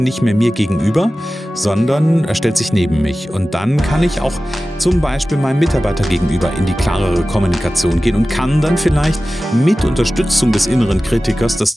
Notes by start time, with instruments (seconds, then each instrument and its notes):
Already playing: nylon-string guitar D3 F#3 C#4 E4, synth keys D3 F#3 C#4, analog synth pad D3 F#3 E4 C#5
0.79 nylon-string guitar D3 E4, analog synth pad F#4
1.17 nylon-string guitar F#3 C#4 E4
1.54 nylon-string guitar B3
1.76 nylon-string guitar C#4
1.91 synth keys D3 F#3 C#4, nylon-string guitar F#3 C#4 E4
2.29 nylon-string guitar F#3
3.78 808-style bass D#1, synth keys D#3 G3 A#3 D4, nylon-string guitar D#3 F4, analog synth pad F4 D5 G5, kick, closed hi-hat, crash
3.82 synth keys D#4
3.88 synth keys F4
4.16 nylon-string guitar G3 D4 F4, closed hi-hat
4.54 nylon-string guitar D4, clap, closed hi-hat
4.91 808-style bass D#1, kick, closed hi-hat
5.29 nylon-string guitar G3, closed hi-hat
5.65 808-style bass D#1, synth keys D#3 G3 A#3 D4, kick, closed hi-hat
5.69 synth keys F4
5.75 synth keys G4
6.04 nylon-string guitar G3 D4 F4, clap, closed hi-hat
6.16 closed hi-hat
6.29 closed hi-hat
6.40 synth keys D#3 G3 A#3 D4, closed hi-hat
6.44 synth keys G4
6.78 808-style bass D#1, synth keys D#3 G3 A#3 D4, nylon-string guitar D#3 F4, kick, closed hi-hat
6.82 synth keys D#4
6.88 synth keys F4
7.16 nylon-string guitar G3 D4 F4, closed hi-hat
7.54 nylon-string guitar D4, clap, closed hi-hat
7.91 808-style bass D#1, kick, closed hi-hat
8.29 nylon-string guitar G3, closed hi-hat
8.65 synth keys D#3 G3 A#3 D4, closed hi-hat
8.69 synth keys G4
8.88 808-style bass D#1, kick
9.04 nylon-string guitar G3 D4 F4, clap, closed hi-hat
9.16 closed hi-hat
9.29 closed hi-hat
9.40 synth keys D#3 G3 A#3 D4, open hi-hat
9.44 synth keys G4
9.77 808-style bass D1, synth keys D3 F#3 A3 C#4, nylon-string guitar D3 E4, analog synth pad E4 C#5 F#5, kick, closed hi-hat
9.81 synth keys E4
10.16 nylon-string guitar F#3 C#4 E4, closed hi-hat
10.54 nylon-string guitar C#4, clap, closed hi-hat
10.91 808-style bass D1, kick, closed hi-hat
11.29 nylon-string guitar F#3, closed hi-hat